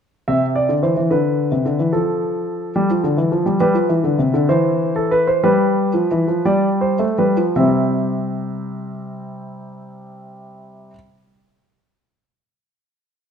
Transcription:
0.28 C3 E5
0.55 D5
0.69 D3
0.83 E3 C5
0.97 E3
1.11 D3 B4
1.52 C3
1.65 D3
1.79 E3
1.93 F3 A4
2.76 G3
2.91 F3
3.04 D3
3.17 E3
3.32 F3
3.46 G3
3.60 G3 B4
3.74 F3
3.89 E3
4.04 D3
4.19 C3
4.34 D3
4.49 E3 C5
4.96 A4
5.11 B4
5.27 C5
5.43 G3 B4
5.94 F3
6.11 E3
6.28 F3
6.45 G3 D5
6.81 C5
6.99 A3
7.18 G3 B4
7.37 F3
7.56 C3 G3 C4 E5

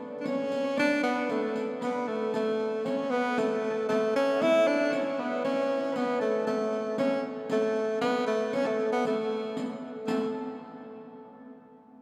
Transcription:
Already playing: A4 B4 C#5
0.20 D4 C#5
0.25 C#4, riq
0.52 riq
0.64 C#5
0.77 D4 D5, riq
1.03 B3 B4, riq
1.28 A3 A4, riq
1.56 riq
1.81 B3 B4, riq
2.08 A3 A4
2.33 A3 A4, riq
2.60 riq
2.85 C#4 C#5, riq
3.10 B3 B4
3.38 A3 A4, riq
3.55 A4
3.64 riq
3.70 A4
3.89 A3 A4, riq
4.16 C#4
4.35 F#5
4.40 E4 E5, riq
4.66 D4 D5, riq
4.90 C#4 C#5, riq
5.19 B3 B4
5.44 C#4 C#5, riq
5.52 C#5
5.61 C#5
5.71 riq
5.80 C#5
5.92 B4, riq
5.96 B3
6.19 A3 A4
6.45 A3 A4, riq
6.72 riq
6.98 C#4 C#5, riq
7.49 A3 A4, riq
7.76 riq
8.01 B3 B4, riq
8.27 A3
8.53 C#4 C#5, riq
8.64 A3 A4
8.80 riq
8.93 B3
9.05 A3 A4, riq
9.57 riq
10.06 A3 A4, riq

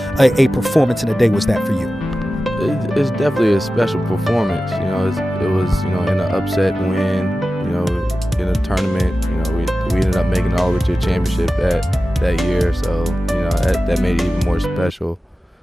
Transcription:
Already playing: D3 G3 B3 D4 B4 D5
0.00 G2
0.19 D3 B4
0.44 G3
0.65 A2 G3 C4 A4 C5
0.88 E3 E5
1.10 G3 D5
1.33 A3
1.55 C4 C5
1.78 A2
2.00 E3
2.24 G3
2.46 A2 A4 C5
2.68 E3 E5
2.90 G3 D5
3.14 A3
3.36 C4 C5
3.59 A2
3.81 E3 A4
4.04 G3
4.26 G2 D4 D5
4.49 D3 F5
4.72 G3 E5
4.94 B3
5.17 D4 D5
5.39 G2
5.62 D3
5.84 G3
6.07 G2 D5
6.29 D3 F5
6.51 G3 E5
6.75 B3
6.97 D4 D5
7.20 G2
7.41 D3 B4
7.66 G3
7.87 A1 A2 C4 A4 C5, kick, closed hi-hat
8.10 E3 E5, closed hi-hat
8.22 closed hi-hat
8.32 A1 G3 D5, kick, closed hi-hat
8.55 A1 A3, kick, closed hi-hat
8.77 C4 C5, snare, closed hi-hat
8.99 A1 A2, kick, closed hi-hat
9.22 E3, closed hi-hat
9.45 G3, closed hi-hat
9.68 A2 C5, closed hi-hat
9.90 A1 E3 E5, closed hi-hat
10.02 A1, kick, closed hi-hat
10.12 G3 D5, closed hi-hat
10.35 A3, closed hi-hat
10.58 C4 C5, snare, closed hi-hat
10.80 A1 A2, kick, closed hi-hat
11.03 A1 E3 A4, kick, closed hi-hat
11.26 G3, open hi-hat
11.48 G1 G2 G3 D4 B4 D5, kick, closed hi-hat
11.71 D3 F5, closed hi-hat
11.83 G2, closed hi-hat
11.93 G1 G3 E5, kick, closed hi-hat
12.16 G1 B3, kick, closed hi-hat
12.38 D4 D5, snare, closed hi-hat
12.61 G1 G2, kick, closed hi-hat
12.84 D3, closed hi-hat
13.06 G3, closed hi-hat
13.28 G2 E4 D5, closed hi-hat
13.51 G1 D3 F5, closed hi-hat
13.57 closed hi-hat
13.63 G1, kick, closed hi-hat
13.68 closed hi-hat
13.73 G3 E5, closed hi-hat
13.96 B3, closed hi-hat
14.19 D4 D5, snare, closed hi-hat
14.41 G1 G2, kick, closed hi-hat
14.63 D3 B4

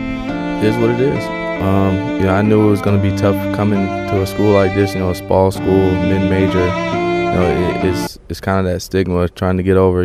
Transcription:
Already playing: A2 A3 C4
0.28 F3 D4
1.15 A3 E4
1.56 D4
2.45 C4
2.87 G2 D4
3.75 D4 F4
4.18 G4
5.52 D2 A2 F3
5.57 D4
6.48 D4 E4
6.92 A3 D4 F4
7.42 G4
7.51 F4
7.59 E4
7.70 F4
7.80 A3 D4

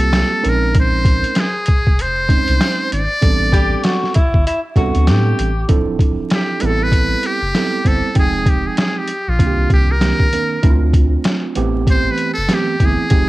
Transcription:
Already playing: C2 G3 A#3 C4 F4 G4 A4
0.00 closed hi-hat
0.13 snare, closed hi-hat
0.42 A#1 G#3 C4 C#4 D#4 A#4, closed hi-hat
0.49 A#4
0.75 kick, closed hi-hat
0.80 C5
1.05 kick, closed hi-hat
1.24 closed hi-hat
1.35 snare, closed hi-hat
1.39 G#4
1.66 kick, closed hi-hat
1.87 F1, kick
1.99 C5, closed hi-hat
2.28 G#3 C4 C#4 D#4 C5, kick, closed hi-hat
2.48 C2, closed hi-hat
2.61 snare, closed hi-hat
2.92 G#1 D5, closed hi-hat
3.22 A1 G3 B3 C4 D4 A4, kick, closed hi-hat
3.52 G4, kick, closed hi-hat
3.83 F#4, snare, closed hi-hat
4.03 snare
4.14 E4, kick, closed hi-hat
4.34 G1, kick
4.47 E4, closed hi-hat
4.76 C2 G3 B3 C4 D4 F#4 A4, kick, closed hi-hat
4.95 D2, closed hi-hat
5.07 A2 G4, snare, closed hi-hat
5.39 A1, closed hi-hat
5.68 D1 F3 C4 D4 E4 A4, kick, closed hi-hat
5.99 kick, closed hi-hat
6.30 G4, snare, closed hi-hat
6.60 A1 G3 B3 C4 E4 G#4 B4, closed hi-hat
6.65 A4
6.83 B4
6.92 kick, closed hi-hat
7.23 G4, closed hi-hat
7.41 F#1
7.55 G3 B3 C4 E4 A4, snare, closed hi-hat
7.85 G1 G3 B3 C4 E4 A4 C5, kick, closed hi-hat
8.14 F1 F3 G#3 C4 D#4 G5, kick, closed hi-hat
8.19 G#4
8.46 G4, kick, closed hi-hat
8.67 G#4
8.77 G#4, snare, closed hi-hat
8.98 G4
9.08 closed hi-hat
9.28 A#1 F4
9.39 C2 D#3 A#3 C4 D4 F4, kick, closed hi-hat
9.47 G4
9.70 C2 G4, kick, closed hi-hat
9.91 A#4
10.01 D#3 A#3 C4 D4 G4, snare, closed hi-hat
10.20 kick
10.32 D#3 A#3 C4 D4 A#4, closed hi-hat
10.63 D2 A3 C4 D4 E4, kick, closed hi-hat
10.70 F4
10.93 kick, closed hi-hat
11.24 snare, closed hi-hat
11.55 A1 E3 A3 B3 C4 G4, closed hi-hat
11.87 C5, kick, closed hi-hat
12.11 B4
12.18 closed hi-hat
12.33 F#1 A4
12.49 E3 A3 B3 C4 G4, snare, closed hi-hat
12.54 G4
12.80 G1 E3 A3 B3 C4 E4, kick, closed hi-hat
12.85 G#4
13.10 F1 F3 G#3 C4 D#4 G4, kick, closed hi-hat

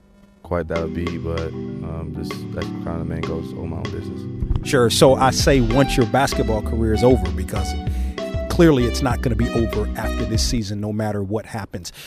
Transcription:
0.45 E2
0.75 G3 B3 E4 G4, cross-stick
1.07 B2, cross-stick
1.37 E4 G4, cross-stick
1.53 G3 B3 E4 G4
1.68 D3
1.99 D4 F#4
2.15 F#3 A3 D4 F#4
2.30 A2, cross-stick
2.61 F#3 A3 D4 E4, cross-stick
2.92 C3
3.23 G3 C4 E4 G4, cross-stick
3.54 G2
3.85 E4 G4, cross-stick
4.01 G3 C4 E4 F#4
4.16 B2
4.47 D#4 F#4
4.63 F#3 B3 D#4 F#4
4.78 F#2
5.08 F#3 B3 D#4 A4
5.40 E1, kick, crash
5.70 G3 B3 E4 G4 G5, cross-stick
5.87 E1
6.01 cross-stick
6.32 B1 G3 B3 E4 G4 E5, cross-stick
6.63 D2
6.94 F#3 A3 D4 F#4 F#5
7.11 D2, kick
7.25 cross-stick
7.56 D2 F#3 A3 D4 A4 F#5, kick, cross-stick
7.87 C2, kick
8.17 G3 C4 E4 G4 E5, cross-stick
8.34 B1, kick
8.79 C2 G3 C4 E4 G4 D5
9.11 B1, kick
9.41 F#3 B3 D#4 F#4 D#5
9.58 B1, kick
9.73 cross-stick
10.03 B1 F#3 B3 D#4 F#4 D#5
10.20 cross-stick
10.34 E1, kick

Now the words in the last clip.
quite that'll be, but um, just that's kind of the main goal is own my own business. Sure. So I say once your basketball career is over because clearly it's not going to be over after this season, no matter what happens.